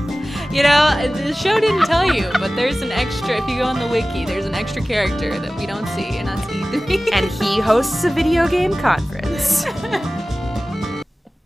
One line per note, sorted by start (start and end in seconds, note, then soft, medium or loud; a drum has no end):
0.00 0.19 F3 medium
0.07 0.32 G3 soft
0.07 0.33 C4 soft
0.07 0.33 D4 medium
0.07 0.22 C6 medium
0.07 muted clean electric guitar stroke soft
0.07 muted fingered electric bass stroke soft
0.07 snare medium
0.07 closed hi-hat medium
0.07 high conga loud
0.07 shekere medium
0.23 0.56 G1 medium
0.23 0.46 G3 medium
0.23 snare soft
0.23 closed hi-hat medium
0.23 shekere soft
0.34 0.48 F3 medium
0.34 0.47 C4 medium
0.34 0.47 D4 medium
0.34 0.47 G4 medium
0.34 0.61 C6 loud
0.34 snare medium
0.34 high conga medium
0.34 shekere medium
0.48 0.72 E3 medium
0.48 muted clean electric guitar stroke soft
0.48 snare medium
0.48 high conga medium
0.48 shekere soft
0.58 0.84 G1 medium
0.58 muted clean electric guitar stroke soft
0.58 low conga medium
0.63 0.87 G5 medium
0.63 0.88 A#5 loud
0.63 snare medium
0.63 shekere medium
0.68 low conga medium
0.74 0.86 D3 medium
0.74 0.86 C4 soft
0.74 0.85 D4 medium
0.74 0.86 G4 medium
0.74 snare medium
0.74 low conga medium
0.74 shekere soft
0.86 1.22 C2 loud
0.86 1.11 C3 medium
0.86 1.11 F3 medium
0.86 1.11 G3 medium
0.86 1.03 A#3 medium
0.86 1.11 A#3 medium
0.86 1.03 D4 medium
0.86 1.11 D4 medium
0.86 1.26 D4 medium
0.86 1.03 G4 medium
0.86 muted clean electric guitar stroke medium
0.86 kick loud
0.86 closed hi-hat medium
0.86 shekere medium
1.02 kick medium
1.02 shekere soft
1.12 1.37 E3 medium
1.12 1.27 F3 medium
1.12 1.26 A#3 medium
1.12 1.26 D4 medium
1.12 1.25 G4 medium
1.12 snare medium
1.12 closed hi-hat soft
1.12 high conga loud
1.12 shekere medium
1.27 1.50 C2 medium
1.27 muted clean electric guitar stroke soft
1.27 snare soft
1.27 closed hi-hat soft
1.27 shekere soft
1.31 1.65 E4 medium
1.39 1.62 C3 medium
1.39 1.64 D3 medium
1.39 1.63 F3 medium
1.39 1.63 A#3 medium
1.39 1.63 D4 medium
1.39 muted clean electric guitar stroke soft
1.39 closed hi-hat medium
1.39 high conga soft
1.39 shekere medium
1.53 muted clean electric guitar stroke soft
1.53 snare medium
1.53 shekere soft
1.65 1.78 F2 medium
1.65 1.89 E3 medium
1.65 1.79 A#3 medium
1.65 1.79 D4 medium
1.65 1.78 G4 loud
1.65 muted clean electric guitar stroke medium
1.65 open hi-hat medium
1.65 low conga medium
1.65 shekere medium
1.69 2.30 F4 loud
1.80 muted clean electric guitar stroke soft
1.80 snare medium
1.80 closed hi-hat soft
1.80 high conga medium
1.80 shekere soft
1.91 2.27 A#1 loud
1.91 2.15 C3 medium
1.91 2.05 D3 medium
1.91 2.15 F3 medium
1.91 2.15 A#3 medium
1.91 2.16 D4 medium
1.91 kick medium
1.91 closed hi-hat medium
1.91 high conga soft
1.91 shekere medium
2.06 2.29 C3 medium
2.06 muted clean electric guitar stroke soft
2.06 kick medium
2.06 closed hi-hat soft
2.06 shekere soft
2.18 2.32 F3 medium
2.18 2.32 A#3 medium
2.18 2.32 D4 medium
2.18 2.31 G4 medium
2.18 kick medium
2.18 snare medium
2.18 closed hi-hat medium
2.18 high conga loud
2.18 shekere medium
2.31 2.55 G2 medium
2.31 2.56 E3 medium
2.31 2.72 A4 loud
2.31 muted clean electric guitar stroke soft
2.31 snare soft
2.31 closed hi-hat soft
2.31 shekere soft
2.43 2.67 C3 medium
2.43 2.67 F3 medium
2.43 2.60 F3 medium
2.43 2.67 A#3 medium
2.43 2.61 A#3 medium
2.43 2.61 D4 medium
2.43 2.68 D4 medium
2.43 2.61 G4 loud
2.43 closed hi-hat medium
2.43 high conga medium
2.43 shekere medium
2.58 2.81 D3 medium
2.58 closed hi-hat soft
2.58 high conga medium
2.58 shekere soft
2.70 2.82 G2 medium
2.70 2.96 A#4 loud
2.70 muted clean electric guitar stroke soft
2.70 kick medium
2.70 closed hi-hat medium
2.70 low conga medium
2.70 shekere medium
2.84 2.96 F3 medium
2.84 muted clean electric guitar stroke soft
2.84 snare soft
2.84 shekere soft
2.95 3.20 A#1 loud
2.95 3.19 C3 medium
2.95 3.19 F3 medium
2.95 3.13 F3 medium
2.95 3.20 G3 medium
2.95 3.20 A#3 medium
2.95 3.13 C4 medium
2.95 3.20 D4 medium
2.95 3.13 D4 medium
2.95 3.13 G4 loud
2.95 3.21 A4 loud
2.95 kick loud
2.95 closed hi-hat medium
2.95 high conga soft
2.95 shekere medium
3.11 kick medium
3.11 shekere soft
3.21 3.46 E3 medium
3.21 3.36 F3 medium
3.21 3.35 C4 medium
3.21 3.35 D4 medium
3.21 3.71 G4 loud
3.21 3.35 G4 medium
3.21 snare medium
3.21 closed hi-hat medium
3.21 high conga loud
3.21 shekere medium
3.36 3.70 G1 medium
3.36 muted clean electric guitar stroke soft
3.36 snare soft
3.36 closed hi-hat soft
3.36 shekere soft
3.47 3.71 C3 medium
3.47 3.71 F3 medium
3.47 3.71 A#3 medium
3.47 3.71 C4 medium
3.47 muted clean electric guitar stroke soft
3.47 closed hi-hat medium
3.47 high conga soft
3.47 shekere medium
3.61 muted clean electric guitar stroke soft
3.61 snare medium
3.61 closed hi-hat soft
3.61 shekere soft
3.73 3.98 A#1 medium
3.73 3.98 E3 medium
3.73 3.88 F3 medium
3.73 3.86 C4 medium
3.73 3.86 D4 medium
3.73 4.27 F4 loud
3.73 3.86 G4 loud
3.73 open hi-hat medium
3.73 low conga medium
3.73 shekere medium
3.87 muted clean electric guitar stroke soft
3.87 snare medium
3.87 high conga medium
3.87 shekere soft
4.00 4.24 F2 loud
4.00 4.23 C3 medium
4.00 4.14 D3 medium
4.00 4.23 F3 medium
4.00 4.24 A#3 medium
4.00 4.24 D4 loud
4.00 kick medium
4.00 closed hi-hat medium
4.00 high conga soft
4.00 shekere medium
4.13 4.38 C3 medium
4.13 muted clean electric guitar stroke soft
4.13 kick medium
4.13 closed hi-hat soft
4.13 shekere soft
4.25 4.40 F3 medium
4.25 4.39 C4 medium
4.25 4.79 D4 medium
4.25 4.39 D4 medium
4.25 4.39 G4 medium
4.25 kick medium
4.25 snare medium
4.25 closed hi-hat medium
4.25 high conga loud
4.25 shekere medium
4.40 4.75 G1 medium
4.40 4.64 E3 medium
4.40 muted clean electric guitar stroke soft
4.40 closed hi-hat soft
4.40 shekere soft
4.52 4.76 C3 medium
4.52 4.69 F3 medium
4.52 4.76 F3 medium
4.52 4.76 A#3 medium
4.52 4.70 C4 medium
4.52 4.70 D4 medium
4.52 4.77 D4 medium
4.52 4.70 G4 medium
4.52 closed hi-hat medium
4.52 high conga medium
4.52 shekere medium
4.66 4.90 D3 medium
4.66 shekere soft
4.78 5.02 G1 loud
4.78 muted clean electric guitar stroke soft
4.78 kick medium
4.78 snare soft
4.78 open hi-hat medium
4.78 low conga medium
4.78 shekere medium
4.92 5.04 G3 medium
4.92 muted clean electric guitar stroke soft
4.92 snare soft
4.92 closed hi-hat soft
4.92 shekere soft
5.03 5.40 C2 loud
5.03 5.28 C3 medium
5.03 5.21 F3 medium
5.03 5.28 F3 medium
5.03 5.29 G3 medium
5.03 5.21 A#3 medium
5.03 5.28 A#3 medium
5.03 5.21 D4 medium
5.03 5.28 D4 medium
5.03 5.21 G4 medium
5.03 kick loud
5.03 closed hi-hat medium
5.03 high conga soft
5.03 shekere medium
5.10 5.45 D4 loud
5.19 kick medium
5.19 shekere soft
5.29 5.55 E3 medium
5.29 5.44 F3 medium
5.29 5.44 A#3 medium
5.29 5.44 D4 medium
5.29 5.43 G4 medium
5.29 snare medium
5.29 closed hi-hat medium
5.29 high conga medium
5.29 shekere medium
5.45 5.68 C2 medium
5.45 muted clean electric guitar stroke medium
5.45 snare soft
5.45 closed hi-hat soft
5.45 shekere soft
5.49 5.83 E4 medium
5.57 5.80 C3 medium
5.57 5.81 D3 medium
5.57 5.81 F3 medium
5.57 5.81 A#3 medium
5.57 5.81 F4 medium
5.57 muted clean electric guitar stroke soft
5.57 closed hi-hat medium
5.57 high conga soft
5.57 shekere medium
5.70 muted clean electric guitar stroke soft
5.70 snare medium
5.70 shekere soft
5.82 5.97 F2 medium
5.82 6.07 E3 medium
5.82 5.97 F3 medium
5.82 5.94 D4 medium
5.82 5.94 G4 loud
5.82 open hi-hat medium
5.82 high conga medium
5.82 low conga medium
5.82 shekere medium
5.86 6.22 F4 loud
5.95 muted clean electric guitar stroke soft
5.95 closed hi-hat soft
5.95 high conga medium
5.95 shekere soft
6.00 snare medium
6.08 6.45 A#1 loud
6.08 6.32 C3 medium
6.08 6.32 F3 medium
6.08 6.33 A#3 medium
6.08 6.33 D4 medium
6.08 muted clean electric guitar stroke medium
6.08 kick medium
6.08 closed hi-hat medium
6.08 high conga soft
6.08 shekere medium
6.22 6.47 C3 medium
6.22 6.48 G4 medium
6.22 muted clean electric guitar stroke soft
6.22 kick medium
6.22 closed hi-hat soft
6.22 shekere soft
6.34 6.49 F3 medium
6.34 6.47 A#3 medium
6.34 6.47 D4 medium
6.34 6.47 G4 medium
6.34 kick medium
6.34 snare medium
6.34 closed hi-hat medium
6.34 high conga loud
6.34 shekere medium
6.48 6.74 G2 medium
6.48 6.73 E3 medium
6.48 6.85 A4 loud
6.48 muted clean electric guitar stroke soft
6.48 closed hi-hat soft
6.48 shekere soft
6.61 6.85 C3 medium
6.61 6.85 F3 medium
6.61 6.78 F3 medium
6.61 6.79 A#3 medium
6.61 6.85 A#3 medium
6.61 6.79 D4 medium
6.61 6.86 D4 medium
6.61 6.79 G4 medium
6.61 closed hi-hat medium
6.61 high conga medium
6.61 shekere medium
6.75 6.99 D3 medium
6.75 closed hi-hat soft
6.75 shekere soft
6.87 7.00 G2 medium
6.87 7.12 A#4 loud
6.87 muted clean electric guitar stroke soft
6.87 kick medium
6.87 closed hi-hat medium
6.87 low conga medium
6.87 shekere medium
7.01 7.13 G3 medium
7.01 muted clean electric guitar stroke soft
7.01 snare soft
7.01 shekere soft
7.13 7.38 A#1 loud
7.13 7.37 C3 medium
7.13 7.38 F3 medium
7.13 7.38 G3 medium
7.13 7.38 A#3 medium
7.13 7.31 C4 medium
7.13 7.31 D4 medium
7.13 7.38 D4 medium
7.13 7.31 G4 medium
7.13 7.27 A4 loud
7.13 muted clean electric guitar stroke medium
7.13 kick loud
7.13 closed hi-hat medium
7.13 high conga soft
7.13 shekere medium
7.28 kick medium
7.28 shekere soft
7.39 7.64 E3 medium
7.39 7.53 C4 medium
7.39 7.53 D4 medium
7.39 7.52 G4 medium
7.39 7.94 G4 loud
7.39 snare medium
7.39 closed hi-hat soft
7.39 high conga loud
7.39 shekere medium
7.54 7.88 G1 medium
7.54 muted clean electric guitar stroke soft
7.54 snare soft
7.54 closed hi-hat soft
7.54 shekere soft
7.66 7.90 C3 medium
7.66 7.90 D3 medium
7.66 7.90 F3 medium
7.66 7.90 A#3 medium
7.66 7.91 D4 medium
7.66 muted clean electric guitar stroke soft
7.66 closed hi-hat medium
7.66 high conga soft
7.66 shekere loud
7.80 muted clean electric guitar stroke soft
7.80 snare medium
7.80 closed hi-hat soft
7.80 shekere soft
7.92 8.16 A#1 medium
7.92 8.16 E3 medium
7.92 8.06 F3 medium
7.92 8.05 C4 medium
7.92 8.05 D4 medium
7.92 8.44 F4 loud
7.92 8.05 G4 medium
7.92 open hi-hat medium
7.92 low conga medium
7.92 shekere medium
8.06 muted clean electric guitar stroke soft
8.06 snare medium
8.06 high conga medium
8.06 shekere soft
8.18 8.42 F2 medium
8.18 8.42 C3 medium
8.18 8.31 D3 medium
8.18 8.43 F3 medium
8.18 8.43 A#3 medium
8.18 8.43 F4 medium
8.18 kick medium
8.18 snare soft
8.18 closed hi-hat medium
8.18 high conga soft
8.18 shekere medium
8.31 8.56 C3 medium
8.31 muted clean electric guitar stroke soft
8.31 kick medium
8.31 closed hi-hat soft
8.31 shekere soft
8.44 8.59 F3 medium
8.44 8.58 C4 medium
8.44 8.58 D4 medium
8.44 8.94 D4 medium
8.44 8.57 G4 medium
8.44 kick medium
8.44 snare medium
8.44 closed hi-hat medium
8.44 high conga loud
8.44 shekere medium
8.57 8.93 G1 medium
8.57 8.82 E3 medium
8.57 muted clean electric guitar stroke soft
8.57 closed hi-hat soft
8.57 shekere soft
8.70 8.95 C3 medium
8.70 8.88 F3 medium
8.70 8.95 F3 medium
8.70 8.95 A#3 medium
8.70 8.88 D4 medium
8.70 8.96 D4 medium
8.70 8.89 G4 loud
8.70 muted clean electric guitar stroke medium
8.70 closed hi-hat medium
8.70 high conga medium
8.70 shekere medium
8.84 9.08 D3 medium
8.84 shekere soft
8.97 9.21 G1 loud
8.97 muted clean electric guitar stroke soft
8.97 kick medium
8.97 open hi-hat medium
8.97 low conga medium
8.97 shekere medium
9.10 9.22 G3 medium
9.10 muted clean electric guitar stroke soft
9.10 closed hi-hat soft
9.10 shekere soft
9.23 9.59 C2 loud
9.23 9.47 C3 medium
9.23 9.47 F3 medium
9.23 9.47 G3 loud
9.23 9.40 A#3 medium
9.23 9.47 A#3 medium
9.23 9.41 D4 medium
9.23 9.48 D4 medium
9.23 9.67 D4 medium
9.23 muted clean electric guitar stroke medium
9.23 kick medium
9.23 closed hi-hat medium
9.23 high conga soft
9.23 shekere medium
9.38 kick medium
9.38 snare soft
9.38 low conga medium
9.38 shekere soft
9.49 9.73 E3 medium
9.49 9.65 F3 medium
9.49 9.64 A#3 medium
9.49 9.64 G4 medium
9.49 muted clean electric guitar stroke medium
9.49 snare medium
9.49 closed hi-hat medium
9.49 high conga loud
9.49 shekere medium
9.64 9.87 C2 medium
9.64 10.07 E4 medium
9.64 muted clean electric guitar stroke soft
9.64 closed hi-hat soft
9.64 shekere soft
9.75 9.99 C3 medium
9.75 9.99 D3 medium
9.75 9.99 F3 medium
9.75 10.00 A#3 medium
9.75 10.00 D4 medium
9.75 muted clean electric guitar stroke soft
9.75 closed hi-hat medium
9.75 high conga soft
9.75 shekere loud
9.91 muted clean electric guitar stroke soft
9.91 snare medium
9.91 shekere soft
10.01 10.15 F2 medium
10.01 10.26 E3 medium
10.01 10.18 F3 medium
10.01 10.16 A#3 medium
10.01 10.16 D4 medium
10.01 10.74 F4 loud
10.01 10.16 G4 medium
10.01 open hi-hat medium
10.01 low conga medium
10.01 shekere medium
10.16 muted clean electric guitar stroke medium
10.16 snare medium
10.16 closed hi-hat soft
10.16 high conga medium
10.16 shekere soft
10.27 10.64 A#1 medium
10.27 10.52 C3 medium
10.27 10.41 D3 medium
10.27 10.52 F3 medium
10.27 10.52 A#3 medium
10.27 10.53 D4 medium
10.27 kick medium
10.27 closed hi-hat medium
10.27 shekere medium
10.41 10.66 C3 medium
10.41 muted clean electric guitar stroke soft
10.41 kick medium
10.41 closed hi-hat soft
10.41 shekere soft
10.55 10.70 F3 medium
10.55 10.69 A#3 medium
10.55 10.68 D4 medium
10.55 kick medium
10.55 snare medium
10.55 closed hi-hat medium
10.55 high conga loud
10.55 shekere medium
10.67 10.92 G2 medium
10.67 10.92 E3 medium
10.67 muted clean electric guitar stroke soft
10.67 snare soft
10.67 closed hi-hat soft
10.67 shekere soft
10.73 11.03 A4 loud
10.81 11.03 C3 medium
10.81 11.03 F3 medium
10.81 10.99 F3 medium
10.81 11.03 A#3 medium
10.81 10.99 A#3 medium
10.81 11.03 D4 medium
10.81 10.99 D4 medium
10.81 10.99 G4 medium
10.81 closed hi-hat medium
10.81 high conga medium
10.81 shekere loud
10.94 11.03 D3 medium
10.94 closed hi-hat soft
10.94 shekere soft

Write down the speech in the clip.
You know, the show didn't tell you, but there's an extra. If you go on the wiki, there's an extra character that we don't see, and that's E3. and he hosts a video game conference.